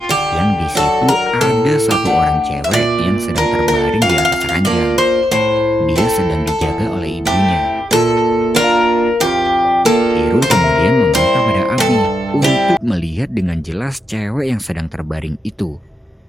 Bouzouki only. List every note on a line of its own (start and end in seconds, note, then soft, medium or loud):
0.10 0.77 G4 medium
0.77 1.07 A4 medium
1.08 1.41 A#4 medium
1.41 1.90 A4 medium
1.91 2.36 G4 medium
2.64 2.71 E5 medium
2.73 3.33 D5 medium
3.38 3.67 A#4 medium
3.68 3.99 A4 medium
4.02 4.08 F5 medium
4.09 4.17 F5 medium
4.18 4.24 F5 medium
4.25 4.31 F5 medium
4.32 4.40 F5 medium
4.41 4.47 F5 medium
4.49 4.56 F5 medium
4.65 4.98 D5 medium
4.98 5.29 C5 medium
5.32 5.97 C5 medium
5.98 6.46 A4 medium
6.47 7.40 A4 medium
7.27 7.87 G4 medium
7.93 8.56 A4 medium
8.56 9.23 A#4 medium
9.21 9.81 G4 medium
9.86 10.42 A4 medium
10.42 10.50 C5 medium
10.51 11.11 A#4 medium
11.15 11.80 C5 medium
11.80 12.40 A4 medium
12.44 12.77 G4 medium